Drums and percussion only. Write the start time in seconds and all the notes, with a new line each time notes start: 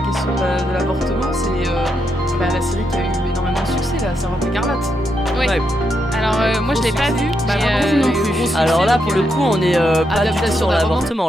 0.16 clap, closed hi-hat
0.37 closed hi-hat
0.59 closed hi-hat
0.80 closed hi-hat
1.01 closed hi-hat
1.22 closed hi-hat
1.44 closed hi-hat
1.65 closed hi-hat
1.86 clap, closed hi-hat
2.07 closed hi-hat
2.29 closed hi-hat
2.50 closed hi-hat
2.71 closed hi-hat
2.93 closed hi-hat
3.14 closed hi-hat
3.35 closed hi-hat
3.56 clap, closed hi-hat
3.78 closed hi-hat
3.99 closed hi-hat
4.20 closed hi-hat
4.42 closed hi-hat
4.63 closed hi-hat
4.84 closed hi-hat
5.05 closed hi-hat
5.27 clap, closed hi-hat
5.48 closed hi-hat
5.69 closed hi-hat
5.90 closed hi-hat
6.12 closed hi-hat
6.33 closed hi-hat
6.54 closed hi-hat
6.76 closed hi-hat
6.97 clap, closed hi-hat
7.18 closed hi-hat
7.39 closed hi-hat
7.61 closed hi-hat
7.82 closed hi-hat
8.03 closed hi-hat
8.25 closed hi-hat
8.46 closed hi-hat
8.67 clap, closed hi-hat
8.88 closed hi-hat
9.10 closed hi-hat
9.31 closed hi-hat
9.52 closed hi-hat
9.74 closed hi-hat
9.95 closed hi-hat
10.16 closed hi-hat
10.37 clap, closed hi-hat
10.59 closed hi-hat
10.80 closed hi-hat
11.01 closed hi-hat